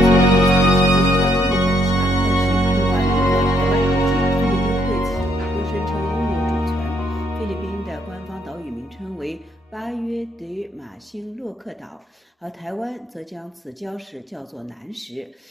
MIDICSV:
0, 0, Header, 1, 11, 480
1, 0, Start_track
1, 0, Tempo, 731707
1, 991, Time_signature, 5, 2, 24, 8
1, 8669, End_track
2, 0, Start_track
2, 0, Title_t, "Violin section"
2, 0, Program_c, 0, 48
2, 0, Note_on_c, 0, 90, 48
2, 0, Note_on_c, 0, 94, 45
2, 3128, Note_off_c, 0, 90, 0
2, 3128, Note_off_c, 0, 94, 0
2, 3388, Note_on_c, 0, 87, 32
2, 3389, Note_on_c, 0, 82, 35
2, 6432, Note_off_c, 0, 87, 0
2, 6432, Note_on_c, 0, 86, 32
2, 7443, Note_off_c, 0, 86, 0
2, 7924, Note_off_c, 0, 82, 0
2, 8669, End_track
3, 0, Start_track
3, 0, Title_t, "Felt piano"
3, 0, Program_c, 1, 0
3, 0, Control_c, 1, 64, 127
3, 3404, Control_c, 1, 64, 0
3, 3520, Control_c, 1, 64, 127
3, 4585, Note_on_c, 1, 84, 30
3, 6001, Note_off_c, 1, 84, 0
3, 8203, Control_c, 1, 64, 0
3, 8669, End_track
4, 0, Start_track
4, 0, Title_t, "Violin section"
4, 0, Program_c, 2, 48
4, 33, Note_on_c, 2, 87, 92
4, 992, Note_off_c, 2, 87, 0
4, 1002, Note_on_c, 2, 85, 69
4, 1956, Note_off_c, 2, 85, 0
4, 1959, Note_on_c, 2, 84, 65
4, 2425, Note_off_c, 2, 84, 0
4, 2439, Note_on_c, 2, 82, 66
4, 2915, Note_off_c, 2, 82, 0
4, 2921, Note_on_c, 2, 85, 58
4, 3156, Note_off_c, 2, 85, 0
4, 3164, Note_on_c, 2, 84, 57
4, 3393, Note_off_c, 2, 84, 0
4, 3403, Note_on_c, 2, 82, 51
4, 3876, Note_on_c, 2, 79, 47
4, 3877, Note_off_c, 2, 82, 0
4, 4353, Note_off_c, 2, 79, 0
4, 4357, Note_on_c, 2, 78, 38
4, 4834, Note_off_c, 2, 78, 0
4, 4843, Note_on_c, 2, 82, 42
4, 5797, Note_off_c, 2, 82, 0
4, 5797, Note_on_c, 2, 78, 35
4, 6734, Note_off_c, 2, 78, 0
4, 6754, Note_on_c, 2, 75, 24
4, 7952, Note_off_c, 2, 75, 0
4, 8669, End_track
5, 0, Start_track
5, 0, Title_t, "Glass harmonica"
5, 0, Program_c, 3, 92
5, 0, Note_on_c, 3, 70, 46
5, 0, Note_on_c, 3, 73, 44
5, 0, Note_on_c, 3, 78, 44
5, 963, Note_off_c, 3, 70, 0
5, 981, Note_off_c, 3, 73, 0
5, 984, Note_off_c, 3, 78, 0
5, 989, Note_on_c, 3, 73, 42
5, 992, Note_on_c, 3, 70, 44
5, 992, Note_on_c, 3, 78, 42
5, 3364, Note_off_c, 3, 73, 0
5, 3365, Note_off_c, 3, 70, 0
5, 3365, Note_off_c, 3, 78, 0
5, 3393, Note_on_c, 3, 75, 31
5, 3393, Note_on_c, 3, 82, 33
5, 3396, Note_on_c, 3, 70, 33
5, 5765, Note_off_c, 3, 82, 0
5, 5767, Note_off_c, 3, 70, 0
5, 5783, Note_off_c, 3, 75, 0
5, 5787, Note_on_c, 3, 70, 17
5, 5788, Note_on_c, 3, 78, 17
5, 5791, Note_on_c, 3, 75, 17
5, 8162, Note_off_c, 3, 70, 0
5, 8163, Note_off_c, 3, 78, 0
5, 8165, Note_off_c, 3, 75, 0
5, 8669, End_track
6, 0, Start_track
6, 0, Title_t, "Violin section"
6, 0, Program_c, 4, 48
6, 0, Note_on_c, 4, 66, 66
6, 0, Note_on_c, 4, 70, 63
6, 964, Note_off_c, 4, 66, 0
6, 964, Note_off_c, 4, 70, 0
6, 986, Note_on_c, 4, 70, 56
6, 990, Note_on_c, 4, 66, 57
6, 3362, Note_off_c, 4, 70, 0
6, 3364, Note_off_c, 4, 66, 0
6, 3389, Note_on_c, 4, 70, 42
6, 3392, Note_on_c, 4, 66, 43
6, 5764, Note_off_c, 4, 70, 0
6, 5765, Note_off_c, 4, 66, 0
6, 5787, Note_on_c, 4, 66, 24
6, 5787, Note_on_c, 4, 70, 25
6, 8031, Note_off_c, 4, 66, 0
6, 8031, Note_off_c, 4, 70, 0
6, 8669, End_track
7, 0, Start_track
7, 0, Title_t, "Viola section"
7, 0, Program_c, 5, 48
7, 0, Note_on_c, 5, 58, 66
7, 0, Note_on_c, 5, 61, 65
7, 965, Note_off_c, 5, 58, 0
7, 966, Note_off_c, 5, 61, 0
7, 988, Note_on_c, 5, 58, 50
7, 989, Note_on_c, 5, 61, 55
7, 3363, Note_off_c, 5, 58, 0
7, 3364, Note_off_c, 5, 61, 0
7, 3394, Note_on_c, 5, 63, 45
7, 3396, Note_on_c, 5, 58, 42
7, 5766, Note_off_c, 5, 63, 0
7, 5767, Note_off_c, 5, 58, 0
7, 5797, Note_on_c, 5, 58, 25
7, 5799, Note_on_c, 5, 63, 24
7, 8036, Note_off_c, 5, 58, 0
7, 8037, Note_off_c, 5, 63, 0
7, 8669, End_track
8, 0, Start_track
8, 0, Title_t, "Cello section"
8, 0, Program_c, 6, 48
8, 0, Note_on_c, 6, 42, 62
8, 965, Note_off_c, 6, 42, 0
8, 993, Note_on_c, 6, 42, 54
8, 3365, Note_off_c, 6, 42, 0
8, 3395, Note_on_c, 6, 39, 45
8, 5766, Note_off_c, 6, 39, 0
8, 5789, Note_on_c, 6, 39, 28
8, 8032, Note_off_c, 6, 39, 0
8, 8669, End_track
9, 0, Start_track
9, 0, Title_t, "Double bass section"
9, 0, Program_c, 7, 48
9, 0, Note_on_c, 7, 30, 68
9, 966, Note_off_c, 7, 30, 0
9, 992, Note_on_c, 7, 30, 60
9, 3365, Note_off_c, 7, 30, 0
9, 3402, Note_on_c, 7, 39, 45
9, 5770, Note_off_c, 7, 39, 0
9, 5796, Note_on_c, 7, 39, 27
9, 8036, Note_off_c, 7, 39, 0
9, 8669, End_track
10, 0, Start_track
10, 0, Title_t, "Sub bass"
10, 0, Program_c, 8, 38
10, 0, Note_on_c, 8, 30, 67
10, 991, Note_off_c, 8, 30, 0
10, 996, Note_on_c, 8, 30, 60
10, 3393, Note_on_c, 8, 39, 61
10, 3402, Note_off_c, 8, 30, 0
10, 5792, Note_off_c, 8, 39, 0
10, 5796, Note_on_c, 8, 39, 53
10, 8167, Note_off_c, 8, 39, 0
10, 8669, End_track
11, 0, Start_track
11, 0, Title_t, "Taiko and cinematic ensemble drums"
11, 3397, Note_on_c, 9, 41, 46
11, 3463, Note_off_c, 9, 41, 0
11, 4117, Note_on_c, 9, 41, 26
11, 4183, Note_off_c, 9, 41, 0
11, 8669, End_track
0, 0, End_of_file